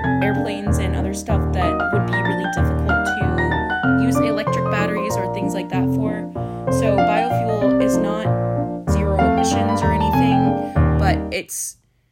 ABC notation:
X:1
M:4/4
L:1/8
Q:"Swing" 1/4=190
K:Bb
V:1 name="Grand piano"
[_a_a'] [gg']6 z | z2 [ee'] [ff']2 [bb'] [aa'] [gg'] | z2 [ff'] [_g_g']2 [bb'] [aa'] [gg'] | [ff']2 [dd']2 [cc'] [ee'] [dd'] [cc'] |
[Bb]6- [Bb] z | z2 c d f g f e | d c6 z | z2 f g2 _c' b a |
_a g6 z |]
V:2 name="Grand piano" clef=bass
[F,,,F,,]2 [_A,B,D]2 [E,,,E,,]2 [G,B,E]2 | [E,,,E,,]2 [_G,B,E]2 [B,,,B,,]2 [F,B,D]2 | [E,,,E,,]2 [G,B,E]2 [E,,,E,,]2 [_G,B,E]2 | [F,,,F,,]2 [D,B,D]2 [F,,,F,,]2 [F,A,E]2 |
[B,,,B,,]2 [F,B,D]2 [F,,,F,,]2 [F,B,D]2 | [B,,,B,,]2 [F,,,F,,]2 [F,B,D]2 [B,,,B,,]2 | [C,,C,]2 [F,A,E]2 [B,,,B,,]2 [F,B,D]2 | [E,,G,]2 [F,,A,]2 [G,,B,]2 [E,,G,]2 |
[F,,,F,,]2 [_A,B,D]2 [E,,,E,,]2 [G,B,E]2 |]